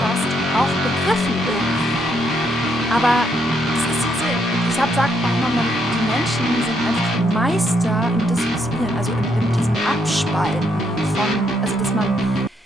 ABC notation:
X:1
M:4/4
L:1/8
Q:1/4=173
K:Bbmix
V:1 name="Distorted electric guitar" clef=bass
[_G,,_D,_G,] [G,,D,G,] [G,,D,G,] [G,,D,G,] [G,,D,G,] [G,,D,G,] [G,,D,G,] [G,,D,G,] | [E,,B,,E,] [E,,B,,E,] [E,,B,,E,] [E,,B,,E,] [E,,B,,E,] [E,,B,,E,] [E,,B,,E,] [E,,B,,E,] | [E,,B,,E,] [E,,B,,E,] [E,,B,,E,] [E,,B,,E,] [E,,B,,E,] [E,,B,,E,] [E,,B,,E,] [E,,B,,E,] | [B,,F,B,] [B,,F,B,] [B,,F,B,] [B,,F,B,] [B,,F,B,] [B,,F,B,] [B,,F,B,] [E,,B,,E,] |
[E,,B,,E,] [E,,B,,E,] [E,,B,,E,] [E,,B,,E,] [E,,B,,E,] [E,,B,,E,] [E,,B,,E,] [E,,B,,E,] | [B,,F,B,] [B,,F,] [B,,F,] [B,,F,] [B,,F,] [B,,F,] [B,,F,] [B,,F,] | [E,,B,,E,] [E,,B,,] [E,,B,,] [E,,B,,] [E,,B,,] [E,,B,,] [E,,B,,] [E,,B,,] | [A,,E,A,] [A,,E,] [A,,E,] [A,,E,] [A,,E,] [A,,E,] [A,,E,] [A,,E,] |
[C,G,C] [C,G,] [C,G,] [C,G,] [C,G,] [C,G,] [C,G,] [C,G,] |]